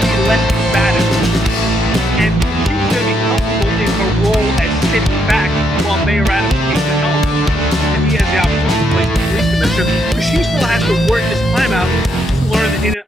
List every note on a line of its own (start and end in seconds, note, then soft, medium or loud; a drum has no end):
0.00 0.23 A1 medium
0.00 0.23 A2 medium
0.00 0.24 E3 loud
0.00 0.24 A3 loud
0.00 1.45 C4 loud
0.00 1.45 E4 medium
0.00 1.18 A4 medium
0.00 1.17 C5 medium
0.00 snare loud
0.00 crash medium
0.25 0.47 A1 loud
0.25 0.96 A2 medium
0.25 0.97 E3 medium
0.25 0.96 A3 medium
0.25 crash medium
0.50 0.71 A1 loud
0.50 kick loud
0.50 crash loud
0.74 0.96 A1 medium
0.74 crash medium
0.97 1.20 A1 medium
0.97 1.43 A2 medium
0.97 1.44 E3 medium
0.97 1.44 A3 loud
0.97 snare medium
1.11 snare medium
1.22 1.44 A1 medium
1.22 snare medium
1.35 snare medium
1.44 1.91 A1 medium
1.44 1.92 A2 medium
1.44 1.93 E3 loud
1.44 1.93 A3 loud
1.44 kick loud
1.44 crash loud
1.44 crash medium
1.93 2.16 B1 medium
1.93 2.17 B2 medium
1.93 2.17 F#3 loud
1.93 2.17 B3 loud
1.93 snare loud
1.93 crash medium
2.17 2.40 A1 medium
2.17 2.37 A2 medium
2.17 2.38 E3 medium
2.17 snare soft
2.40 2.64 E2 loud
2.40 2.64 E3 medium
2.40 2.64 B3 loud
2.40 2.64 E4 loud
2.40 kick loud
2.40 crash medium
2.64 2.88 G2 loud
2.64 2.88 G3 medium
2.64 2.89 D4 medium
2.64 2.89 G4 loud
2.64 kick loud
2.89 3.58 A2 medium
2.89 3.61 A3 loud
2.89 3.61 E4 loud
2.89 3.62 A4 loud
2.89 snare loud
2.89 crash medium
3.38 kick loud
3.38 crash medium
3.61 4.07 A1 medium
3.61 4.09 A2 medium
3.61 4.09 E3 medium
3.61 4.10 A3 loud
3.61 kick loud
3.86 snare loud
3.86 crash medium
4.09 4.32 A1 medium
4.09 4.30 A2 medium
4.09 4.30 E3 medium
4.23 snare soft
4.33 4.56 C2 medium
4.33 4.56 C3 loud
4.33 4.57 G3 medium
4.33 4.57 C4 loud
4.33 kick loud
4.33 crash medium
4.57 4.81 D2 loud
4.57 4.81 D3 loud
4.57 4.81 A3 loud
4.57 4.81 D4 loud
4.57 kick loud
4.81 5.05 A1 medium
4.81 5.05 A2 loud
4.81 5.06 E3 loud
4.81 5.06 A3 loud
4.81 snare loud
4.81 crash medium
5.05 5.29 G1 medium
5.05 5.29 G2 loud
5.05 5.27 D3 loud
5.05 5.28 G3 loud
5.05 kick loud
5.28 5.75 D2 loud
5.28 5.76 D3 medium
5.28 5.77 A3 medium
5.28 5.77 D4 medium
5.28 kick loud
5.28 crash medium
5.77 6.01 E2 medium
5.77 6.01 E3 medium
5.77 6.02 B3 loud
5.77 6.02 E4 loud
5.77 snare loud
5.77 crash medium
6.02 6.25 D2 medium
6.02 6.21 D3 medium
6.02 6.21 A3 medium
6.26 6.49 A2 loud
6.26 6.49 A3 medium
6.26 6.50 E4 loud
6.26 6.50 A4 loud
6.26 kick loud
6.26 crash medium
6.50 6.73 C3 loud
6.50 6.73 C4 medium
6.50 6.74 G4 medium
6.50 6.74 C5 loud
6.50 kick loud
6.73 7.43 D3 loud
6.73 7.45 D4 loud
6.73 7.46 A4 loud
6.73 7.46 D5 loud
6.73 snare loud
6.73 crash medium
7.23 kick loud
7.23 crash medium
7.47 7.92 D2 medium
7.47 7.94 D3 medium
7.47 7.94 A3 medium
7.47 7.95 D4 loud
7.47 kick loud
7.71 snare loud
7.71 crash medium
7.95 8.18 D2 medium
7.95 8.14 D3 medium
7.95 8.14 A3 medium
8.09 snare soft
8.19 8.41 F2 loud
8.19 8.43 F3 medium
8.19 8.43 C4 loud
8.19 8.44 F4 loud
8.19 kick loud
8.19 crash medium
8.43 8.66 D2 medium
8.43 8.66 D3 medium
8.43 8.66 A3 medium
8.43 8.67 D4 loud
8.43 kick loud
8.68 9.12 A2 medium
8.68 9.15 A3 medium
8.68 9.16 E4 loud
8.68 9.16 A4 loud
8.68 snare medium
8.80 high tom medium
8.91 mid tom medium
9.04 floor tom medium
9.15 9.33 A1 medium
9.15 9.38 A2 medium
9.15 9.38 E3 medium
9.15 9.38 A3 loud
9.15 kick loud
9.15 open hi-hat medium
9.39 9.58 A1 medium
9.39 9.61 A2 medium
9.39 9.61 E3 medium
9.39 9.62 D5 loud
9.63 10.00 A1 medium
9.63 9.85 A2 medium
9.63 9.85 E3 medium
9.63 10.13 C5 medium
9.63 snare loud
9.63 open hi-hat medium
9.88 10.10 A2 medium
9.88 10.11 E3 medium
9.88 10.11 A3 medium
10.12 10.48 A1 medium
10.12 10.33 A2 medium
10.12 10.34 E3 medium
10.12 10.57 E5 loud
10.12 kick loud
10.12 open hi-hat medium
10.36 10.58 A2 medium
10.36 10.58 E3 medium
10.36 kick medium
10.58 10.78 A1 medium
10.58 10.82 A2 medium
10.58 10.84 D5 medium
10.58 snare loud
10.58 open hi-hat medium
10.62 10.83 E3 medium
10.82 11.02 A1 medium
10.82 11.77 C5 medium
10.86 11.07 A2 medium
10.86 11.07 E3 medium
11.09 11.26 A1 medium
11.09 11.31 A2 medium
11.09 11.32 E3 medium
11.09 11.32 A3 medium
11.09 kick loud
11.09 open hi-hat medium
11.33 11.51 A1 medium
11.33 11.54 A2 medium
11.33 11.55 E3 medium
11.56 11.75 A1 medium
11.56 11.79 A2 medium
11.56 11.79 E3 medium
11.56 snare loud
11.56 open hi-hat medium
11.77 12.24 A#4 medium
11.81 11.99 E1 medium
11.81 12.03 A2 medium
11.81 12.04 E3 medium
11.81 12.04 A3 loud
12.04 12.23 F1 medium
12.04 12.27 F2 medium
12.04 12.28 C3 medium
12.04 12.28 F3 medium
12.04 kick loud
12.04 open hi-hat medium
12.29 12.47 F1 medium
12.29 12.51 F2 medium
12.29 12.51 C3 medium
12.29 kick medium
12.52 12.71 D2 medium
12.52 12.75 D3 medium
12.52 12.75 A3 loud
12.52 12.76 D4 loud
12.52 snare loud
12.52 open hi-hat medium
12.77 12.94 D2 medium
12.77 12.94 D3 medium
12.77 12.94 A3 medium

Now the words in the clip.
be less combative. And she's going to be comfortable in her role as sitting back while Mayor Adams takes the helm and he has the opportunity to place police commissioner because she still has to work this time out to learn the inner